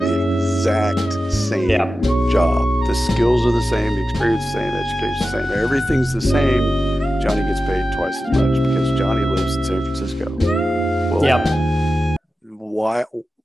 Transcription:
0.00 1.28 F#2 medium
0.00 2.02 A#3 soft
0.00 2.02 C#4 soft
0.00 2.02 E4 soft
0.00 2.02 G#4 soft
0.00 2.03 C#5 soft
0.00 1.08 E5 medium
0.97 brush sweep soft
0.97 snare soft
0.97 hi-hat pedal soft
1.08 1.69 D#5 medium
1.33 1.65 G#2 soft
1.68 2.01 F#2 soft
2.00 3.05 B1 medium
2.00 6.23 B3 soft
2.00 6.24 D#4 soft
2.00 6.24 F#4 soft
2.00 brush sweep soft
2.00 snare soft
2.04 6.25 G#4 soft
2.04 6.25 C#5 soft
2.09 2.84 C#6 medium
2.83 4.18 A#5 medium
3.09 4.11 A#1 medium
3.09 brush sweep soft
3.09 snare soft
3.09 hi-hat pedal soft
4.14 5.51 F#1 medium
4.14 brush sweep soft
4.14 snare soft
4.20 5.27 G#5 medium
5.21 brush sweep soft
5.21 snare soft
5.21 hi-hat pedal soft
5.25 6.11 F#5 medium
5.55 5.88 G#1 soft
5.89 6.22 F1 medium
6.22 7.96 G1 medium
6.22 8.26 A#3 soft
6.22 8.29 C#4 soft
6.22 8.32 F4 soft
6.22 8.33 G4 soft
6.22 brush sweep soft
6.26 8.34 C#5 soft
6.26 6.95 D#5 medium
6.99 7.33 F5 medium
7.29 8.17 G5 medium
7.29 brush sweep soft
7.29 snare soft
7.29 hi-hat pedal soft
8.00 muted upright bass stroke soft
8.16 8.27 G5 medium
8.16 8.21 G#5 medium
8.26 10.37 A#3 soft
8.26 8.34 F5 medium
8.30 10.36 C2 medium
8.30 10.39 C#4 soft
8.30 10.41 E4 soft
8.30 8.36 G5 medium
8.30 brush sweep soft
8.30 snare soft
8.36 10.42 G4 soft
8.36 10.42 C5 medium
8.36 10.07 E5 medium
9.37 brush sweep soft
9.37 snare soft
9.37 hi-hat pedal soft
10.38 11.41 F2 medium
10.38 12.16 A#3 soft
10.38 12.16 D#4 soft
10.38 12.16 F4 soft
10.38 brush sweep soft
10.38 snare soft
10.43 12.16 G#4 soft
10.43 12.16 C5 medium
10.47 11.12 F5 medium
11.23 11.55 G5 medium
11.44 12.16 D#2 medium
11.44 brush sweep soft
11.44 snare soft
11.44 hi-hat pedal soft
11.54 12.16 G#5 medium

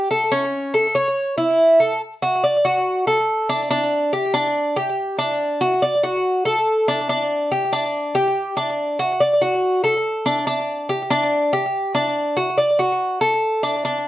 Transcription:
0.11 0.31 A4 medium
0.32 0.73 C#4 medium
0.74 0.95 A4 medium
0.95 1.36 C#5 medium
1.38 1.79 E4 medium
1.80 2.01 A4 medium
2.22 2.43 F#4 medium
2.44 2.64 D5 medium
2.65 3.06 F#4 medium
3.07 3.48 A4 medium
3.49 3.69 D4 medium
3.71 4.12 D4 medium
4.13 4.33 G4 medium
4.34 4.75 D4 medium
4.76 5.17 G4 medium
5.19 5.60 D4 medium
5.61 5.81 F#4 medium
5.82 6.03 D5 medium
6.03 6.44 F#4 medium
6.45 6.86 A4 medium
6.88 7.08 D4 medium
7.09 7.50 D4 medium
7.52 7.72 G4 medium
7.73 8.13 D4 medium
8.15 8.56 G4 medium
8.57 8.98 D4 medium
8.99 9.20 F#4 medium
9.20 9.41 D5 medium
9.42 9.82 F#4 medium
9.84 10.24 A4 medium
10.26 10.46 D4 medium
10.47 10.88 D4 medium
10.89 11.10 G4 medium
11.11 11.51 D4 loud
11.53 11.93 G4 medium
11.95 12.35 D4 medium
12.37 12.57 F#4 medium
12.58 12.78 D5 medium
12.79 13.20 F#4 medium
13.21 13.62 A4 medium
13.63 13.83 D4 medium
13.85 14.08 D4 medium

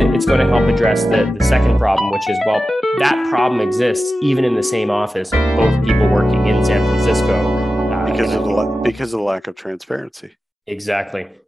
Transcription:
0.00 0.18 E3 medium
0.00 0.17 A#3 medium
0.00 0.17 C#4 medium
0.00 0.18 F#4 medium
0.00 0.17 G4 medium
0.18 0.30 E4 medium
0.27 0.73 F#1 medium
0.27 0.64 G3 medium
0.27 0.64 A#3 medium
0.27 0.65 C#4 medium
0.27 0.65 G4 medium
0.27 1.09 A#4 medium
0.54 0.74 E3 medium
0.54 0.73 A#3 medium
0.54 0.73 C#4 medium
0.54 0.83 E4 medium
0.54 0.73 G4 medium
0.54 0.84 G4 medium
0.54 0.84 A#4 medium
0.83 1.29 A#1 medium
0.83 1.20 G3 medium
0.83 1.21 A#3 medium
0.83 1.21 C#4 medium
0.83 1.21 E4 medium
1.11 1.30 E3 medium
1.11 1.30 A#3 medium
1.11 1.29 C#4 medium
1.11 1.26 E4 medium
1.11 1.29 G4 medium
1.11 1.27 G4 medium
1.11 1.27 A#4 medium
1.11 1.21 C#5 medium
1.40 1.77 B1 loud
1.40 1.77 A3 medium
1.40 1.85 B3 medium
1.40 1.77 C#4 medium
1.40 1.77 D4 medium
1.40 1.77 F#4 medium
1.40 1.85 A4 medium
1.40 1.86 B4 medium
1.98 2.11 B5 loud
2.13 2.25 A5 medium
2.27 2.40 F#5 medium
2.41 2.53 E5 medium
2.54 2.67 D5 loud
2.69 2.81 B4 medium
2.83 2.96 A4 medium
2.97 3.09 F#4 medium
3.11 3.37 E4 medium
3.38 5.02 F#4 loud
5.32 5.58 D2 medium
5.32 5.69 A#3 medium
5.32 5.69 D4 medium
5.32 5.55 E4 medium
5.32 5.70 E4 medium
5.32 5.70 G4 medium
5.32 5.55 A#4 medium
5.32 5.56 C5 medium
5.60 5.86 C2 medium
5.60 5.79 E3 medium
5.60 5.79 A#3 medium
5.60 5.78 C4 medium
5.60 5.75 E4 medium
5.60 5.78 G4 medium
5.60 5.75 A#4 medium
5.60 5.76 C5 medium
5.82 9.32 A3 medium
5.88 9.00 B1 medium
5.88 8.89 A3 medium
5.88 8.89 C#4 medium
5.88 8.89 D4 medium
5.88 8.89 F#4 medium
5.88 8.89 A4 medium
5.88 8.89 B4 loud
6.03 9.53 F#4 medium

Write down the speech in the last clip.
it's going to help address the, the second problem, which is, well, that problem exists even in the same office of both people working in San Francisco. Uh, because of the because of the lack of transparency. Exactly.